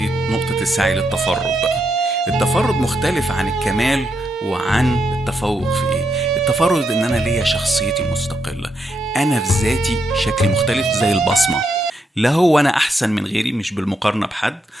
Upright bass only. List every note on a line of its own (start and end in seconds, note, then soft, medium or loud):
0.00 0.68 F1 medium
0.79 1.84 F1 medium
2.29 3.08 F1 medium
3.18 4.24 F1 medium
4.69 5.48 F1 medium
5.59 6.65 F1 medium
7.10 7.89 F1 medium
8.00 9.05 F1 medium
9.49 10.29 F1 medium
10.40 11.46 F1 medium